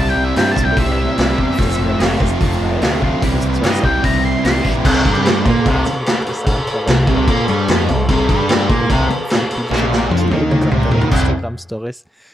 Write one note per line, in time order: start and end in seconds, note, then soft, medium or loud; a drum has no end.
0.00 0.10 C2 medium
0.00 0.34 C3 medium
0.00 0.35 G3 medium
0.00 0.36 C4 loud
0.00 0.36 E4 loud
0.10 0.24 G5 medium
0.16 0.31 C2 medium
0.24 0.37 E5 medium
0.36 0.51 G2 medium
0.36 0.55 C3 medium
0.36 0.55 G3 medium
0.36 0.56 C4 medium
0.36 0.56 E4 medium
0.36 0.52 G5 medium
0.36 snare loud
0.36 open hi-hat medium
0.52 0.64 A5 medium
0.56 0.72 C2 medium
0.56 0.76 C3 medium
0.56 0.76 G3 medium
0.56 0.78 C4 medium
0.56 0.77 E4 medium
0.56 kick medium
0.65 0.78 G5 medium
0.77 1.06 C2 medium
0.77 1.16 C3 medium
0.77 1.17 G3 medium
0.77 1.18 C4 loud
0.77 1.18 E4 medium
0.77 0.91 E5 medium
0.77 kick loud
0.77 open hi-hat medium
0.93 2.11 E5 medium
1.17 1.33 C2 medium
1.17 1.37 C3 medium
1.17 1.38 G3 medium
1.17 1.39 C4 medium
1.17 1.39 E4 medium
1.17 snare loud
1.17 open hi-hat soft
1.38 1.53 E2 medium
1.38 1.57 C3 medium
1.38 1.58 G3 medium
1.38 1.59 C4 medium
1.38 1.59 E4 medium
1.38 kick medium
1.58 1.74 F1 medium
1.58 1.98 F3 medium
1.58 1.99 A3 loud
1.58 2.00 C4 medium
1.58 2.00 F4 medium
1.58 kick loud
1.58 open hi-hat medium
1.79 1.94 F1 medium
1.99 2.15 F1 medium
1.99 2.19 F3 medium
1.99 2.19 A3 loud
1.99 2.21 C4 medium
1.99 2.21 F4 loud
1.99 snare loud
1.99 open hi-hat soft
2.20 2.35 F1 medium
2.20 2.39 F3 medium
2.20 2.40 A3 medium
2.20 2.41 C4 medium
2.20 2.41 F4 loud
2.20 kick medium
2.40 2.56 F1 medium
2.40 2.80 F3 medium
2.40 2.81 A3 medium
2.40 2.82 C4 medium
2.40 2.82 F4 loud
2.40 kick loud
2.40 open hi-hat medium
2.61 2.76 F1 medium
2.82 3.11 D2 medium
2.82 3.01 F3 medium
2.82 3.01 A3 medium
2.82 3.03 C4 medium
2.82 3.02 F4 medium
2.82 snare loud
2.82 open hi-hat soft
3.02 3.21 F3 medium
3.02 3.22 A3 medium
3.02 3.23 C4 medium
3.02 3.22 F4 medium
3.02 kick medium
3.21 3.37 C2 medium
3.21 3.61 C3 medium
3.21 3.62 E3 loud
3.21 3.63 G3 medium
3.21 3.63 C4 loud
3.21 3.63 E4 loud
3.21 kick loud
3.21 open hi-hat medium
3.43 3.58 C2 medium
3.62 3.78 G2 medium
3.62 3.81 C3 medium
3.62 3.82 E3 medium
3.62 3.83 G3 medium
3.62 3.83 C4 medium
3.62 3.84 E4 medium
3.62 3.83 D#5 medium
3.62 snare loud
3.62 open hi-hat medium
3.82 3.98 C2 medium
3.82 4.02 C3 medium
3.82 4.02 E3 medium
3.82 4.03 G3 medium
3.82 4.04 C4 medium
3.82 4.04 E4 medium
3.82 4.04 G5 medium
3.82 kick medium
4.03 4.33 C2 medium
4.03 4.43 C3 medium
4.03 4.43 E3 medium
4.03 4.44 G3 medium
4.03 4.44 C4 medium
4.03 4.45 E4 medium
4.03 4.24 A#5 medium
4.03 kick loud
4.03 open hi-hat medium
4.25 4.44 C6 medium
4.44 4.59 C2 medium
4.44 4.64 C3 medium
4.44 4.64 E3 medium
4.44 4.65 G3 medium
4.44 4.65 C4 medium
4.44 4.66 E4 medium
4.44 4.65 C6 medium
4.44 snare loud
4.44 open hi-hat medium
4.65 4.79 A#1 medium
4.65 4.84 C3 medium
4.65 4.84 E3 medium
4.65 4.85 G3 medium
4.65 4.85 C4 medium
4.65 4.85 E4 medium
4.65 kick medium
4.85 5.04 C2 medium
4.85 5.05 C3 loud
4.85 kick loud
4.85 crash loud
4.85 crash medium
5.05 5.43 G2 medium
5.05 5.46 G3 loud
5.05 kick loud
5.05 crash medium
5.26 snare loud
5.26 crash medium
5.45 5.65 A#2 loud
5.45 5.66 A#3 loud
5.45 kick loud
5.45 crash medium
5.66 5.85 C2 medium
5.66 5.86 C3 medium
5.66 kick loud
5.66 crash medium
5.86 muted picked electric bass stroke soft
5.86 muted distorted electric guitar stroke medium
5.86 crash medium
6.06 snare loud
6.06 crash medium
6.26 crash medium
6.47 kick loud
6.47 crash medium
6.67 crash medium
6.87 7.07 C2 medium
6.87 7.04 C3 medium
6.87 snare loud
6.87 crash medium
7.07 7.26 C2 loud
7.07 7.28 C3 loud
7.07 kick loud
7.07 crash medium
7.27 7.47 A#2 medium
7.27 7.48 A#3 loud
7.27 kick loud
7.27 crash medium
7.48 7.67 G2 medium
7.48 7.68 G3 loud
7.48 crash medium
7.68 7.88 F2 medium
7.68 7.89 F3 loud
7.68 snare loud
7.68 crash medium
7.89 8.08 C2 medium
7.89 8.06 C3 medium
7.89 crash medium
8.09 8.28 C2 loud
8.09 8.29 C3 loud
8.09 kick loud
8.09 crash medium
8.29 8.67 G2 medium
8.29 8.69 G3 loud
8.29 kick loud
8.29 crash medium
8.49 snare loud
8.49 crash medium
8.69 8.88 A#2 medium
8.69 8.89 A#3 loud
8.69 kick loud
8.69 crash medium
8.90 9.09 C2 loud
8.90 9.09 C3 loud
8.90 kick loud
8.90 crash medium
9.10 muted picked electric bass stroke soft
9.10 muted distorted electric guitar stroke medium
9.10 crash medium
9.30 snare loud
9.30 crash medium
9.51 crash medium
9.71 10.08 A#1 medium
9.71 10.11 A#2 loud
9.71 snare medium
9.93 snare medium
10.10 10.30 F2 medium
10.10 10.31 F3 loud
10.10 high tom medium
10.31 10.69 D#2 medium
10.31 10.71 D#3 loud
10.31 high tom medium
10.51 mid tom medium
10.61 mid tom medium
10.71 10.91 C2 medium
10.71 10.91 C3 loud
10.71 mid tom medium
10.81 mid tom medium
10.91 11.11 D#2 medium
10.91 11.11 D#3 loud
10.91 mid tom medium
11.01 floor tom medium
11.11 11.31 C2 medium
11.11 11.28 C3 medium
11.11 11.28 G3 medium
11.11 11.28 C4 medium
11.11 11.29 E4 loud
11.11 kick loud
11.11 crash medium